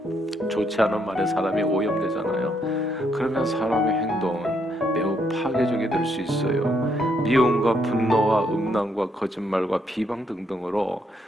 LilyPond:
<<
  \new Staff \with { instrumentName = "Grand piano" } { \time 2/4 \key e \major \tempo 4 = 82 << { r8 b'8 e''8 fis''8 | dis''8 cis''8 b'4 | r8 cis''8 fis''8 gis''8 | e''8 cis''8 b'8 e''8 |
\key a \major gis''4. b''8 | cis'''4 a''8 r8 | } \\ { gis'4 r4 | fis'2 | gis'4 r4 | e'2 |
e'2 | e'2 | } >> }
  \new Staff \with { instrumentName = "Grand piano" } { \clef bass \time 2/4 \key e \major e8 gis8 fis8 e8 | dis8 e8 fis8 dis8 | cis8 e8 dis8 fis8 | e8 dis8 e8 b,8 |
\key a \major e8 d16 cis16 b,16 d16 e16 d16 | cis8 b,16 a,16 cis8 e16 fis16 | }
>>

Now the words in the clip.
좋지 않은 말에 사람이 오염되잖아요. 그러면 사람의 행동은 매우 파괴적이 될 수 있어요. 미움과 분노와 음란과 거짓말과 비방 등등으로